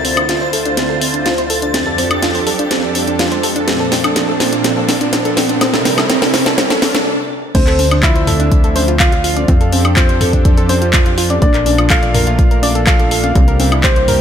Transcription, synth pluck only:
0.05 C4
0.17 D4
0.29 F4
0.41 C5
0.53 A4
0.66 D4
0.77 C4
0.90 A4
1.02 C4
1.14 D4
1.26 F4
1.38 C5
1.50 A4
1.62 D4
1.74 C4
1.87 A4
1.98 C4
2.11 D4
2.22 F4
2.35 C5
2.47 A4
2.59 D4
2.71 C4
2.83 A4
2.95 C4
3.07 D4
3.19 F4
3.32 C5
3.43 A4
3.56 D4
3.68 C4
3.80 A4
3.92 C4
4.04 D4
4.16 C4
4.28 A4
4.40 C4
4.53 D4
4.64 C4
4.77 A4
4.89 C4
5.01 D4
5.13 C4
5.25 A4
5.37 C4
5.49 D4
5.61 C4
5.74 A4
5.85 C4
5.98 A4
6.10 C4
6.22 A4
6.34 C4
6.46 A4
6.58 C4
6.70 A4
6.82 C4
6.95 A4
7.55 C4
7.67 A4
7.79 C4
7.91 D4
8.03 F4
8.15 C5
8.27 A4
8.40 D4
8.52 D4
8.64 A4
8.76 C5
8.88 F4
9.00 F4
9.12 F4
9.24 F4
9.37 D5
9.48 C4
9.61 A4
9.73 C4
9.85 D4
9.97 F4
10.09 C5
10.21 A4
10.33 D4
10.45 D4
10.57 A4
10.69 C5
10.82 F4
10.94 F4
11.06 F4
11.18 F4
11.30 D5
11.42 D4
11.54 A#4
11.66 D4
11.78 F4
11.90 A4
12.03 D5
12.15 A#4
12.27 F4
12.39 F4
12.51 A#4
12.63 D5
12.75 A4
12.87 A4
12.99 A4
13.11 A4
13.24 F5
13.35 C4
13.48 A#4
13.60 C4
13.72 E4
13.84 G4
13.96 C5
14.08 A#4

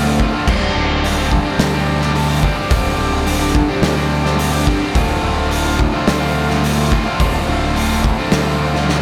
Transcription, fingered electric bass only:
Already playing: D2
0.48 D1
0.75 D1
1.59 D2
2.71 D1
2.98 D1
3.82 D2
4.95 D1
5.23 D1
6.08 D2
7.20 D1
7.47 D1
8.33 D2

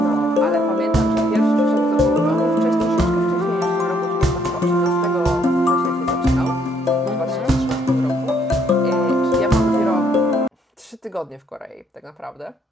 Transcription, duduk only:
Already playing: D4
0.47 F4
0.55 E4
1.37 D4
2.19 E4
3.01 F4
3.42 G4
4.66 F4
5.44 F4
8.69 F4
9.53 E4
9.94 D4
10.34 C4

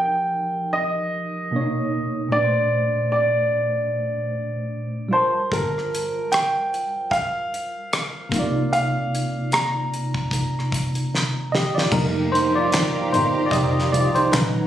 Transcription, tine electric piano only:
Already playing: F3 D#4 G4 A#4
1.51 B2 A#3 D4
1.56 C#5
1.61 D#4
2.28 A#2 A3
2.35 D4 B4
2.44 C5
5.09 G3 F4
5.14 A#4 A5
5.18 C5
8.29 C3 A#3
8.34 D#4 F4
8.39 D5
11.52 G4 D#5
11.75 F4 D5
11.92 G3 A#3 D#4 A#4
12.32 D#4 C5
12.55 F4 D5
13.12 D#4 C5
13.46 D5
13.52 G4 D#5
13.92 F4 D5
14.15 D#4 C5
14.32 A#2 D#3 C#4 D#4 B4

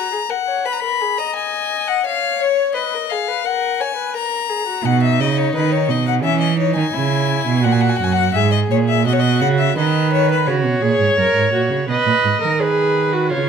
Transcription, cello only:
4.84 B2
5.20 C#3
5.55 D#3
5.89 B2
6.23 E3
6.76 D#3
6.94 C#3
7.47 B2
7.65 A#2
8.00 F#2
8.35 G#2
8.70 A#2
9.06 B2
9.41 C#3
9.77 D#3
10.47 C#3
10.65 B2
10.82 A#2
10.99 G#2
11.17 F#2
11.34 G#2
11.53 A#2
11.70 C#3
11.88 B2
12.06 A#2
12.24 G#2
12.42 D#3
13.31 C#3

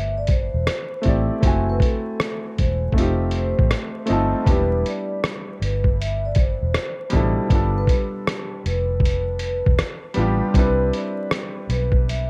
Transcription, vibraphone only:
Already playing: E5
0.18 D5
0.30 C5
1.70 B4
1.83 A4
2.59 C5
3.35 C5
4.49 B4
4.88 D5
5.63 B4
6.01 E5
6.25 D5
6.39 C5
7.78 B4
7.92 G4
8.67 B4
9.43 B4
10.57 B4
10.95 D5
11.71 B4
12.09 E5

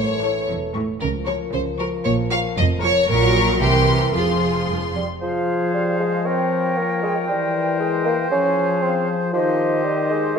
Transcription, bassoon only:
4.95 G3
5.22 F3
5.74 G3
6.00 G#3
6.26 C4
6.77 A#3
7.03 G#3
7.29 G3
7.80 G#3
8.06 A#3
8.31 C#4
8.82 C4
9.33 F3
9.85 G3
10.11 G#3

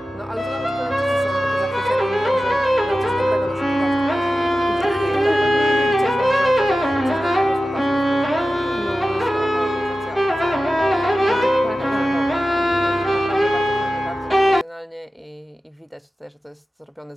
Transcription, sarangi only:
0.37 E5
0.65 F5
0.90 C#5
1.72 B4
1.86 C5
1.99 G4
2.13 G#4
2.26 C5
2.37 B4
2.51 C#5
2.64 C5
2.78 G#4
2.91 G4
3.04 B4
3.18 C5
3.59 C#4
4.10 F4
4.82 G#4
4.88 G4
5.14 G#4
5.92 G4
6.06 B4
6.19 C5
6.32 C#5
6.45 C5
6.58 G#4
6.70 F4
6.83 C#4
6.97 C4
7.10 E4
7.21 F4
7.35 G4
7.75 C#4
8.25 F4
9.02 G4
9.21 B4
9.27 G#4
10.16 G4
10.29 E4
10.41 F4
10.55 C#4
10.64 E4 F4
10.79 G4
10.92 F4
11.04 G#4
11.16 G4
11.29 B4
11.42 C5
11.80 C#4
12.30 F4
13.06 G4
13.32 G#4
14.30 G4
14.53 F4

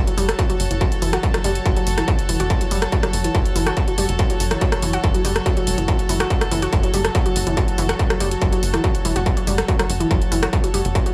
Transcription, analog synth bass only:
Already playing: F#1
0.18 F#1
0.60 F#1
0.71 F#1
1.02 F#1
1.45 F#1
1.66 F#1
1.87 F#1
2.29 E1
2.40 F#1
2.71 F#1
3.14 F#1
3.35 F#1
3.56 F#1
3.98 F#1
4.09 F#1
4.40 F#1
4.83 F#1
5.04 F#1
5.25 F#1
5.67 E1
5.78 F#1
6.09 F#1
6.51 F#1
6.73 F#1
6.94 F#1
7.36 F#1
7.47 F#1
7.78 F#1
8.21 F#1
8.42 F#1
8.63 F#1
9.05 E1
9.16 F#1
9.47 F#1
9.89 F#1
10.11 F#1
10.32 F#1
10.74 F#1
10.85 F#1

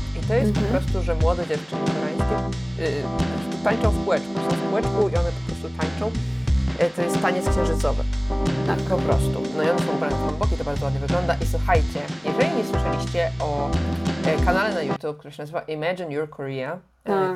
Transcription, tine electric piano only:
1.72 G3 B3 E4 G4
2.19 G3 B3 E4 G4
3.03 G3 B3 E4 G4
3.69 G3 B3 E4 G4
4.35 G3 B3 E4 G4
4.83 G3 B3 E4 G4
6.98 G3 C4 D#4 G4
7.46 G3 C4 D#4 G4
8.30 G3 C4 D#4 G4
8.95 G3 C4 D#4 G4
9.62 G3 C4 D#4 G4
10.10 G3 C4 D#4 G4
12.25 G3 B3 E4 G4
12.73 G3 B3 E4 G4
13.57 G3 B3 E4 G4
14.24 G3 B3 E4 G4
14.88 G3 B3 E4 G4

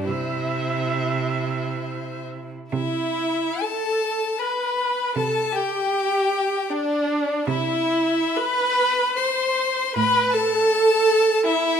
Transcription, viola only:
0.07 E5
2.72 E4
3.61 A4
4.40 B4
5.17 A4
5.55 G4
6.70 D4
7.48 E4
8.36 B4
9.16 C5
9.96 B4
10.33 A4
11.45 E4

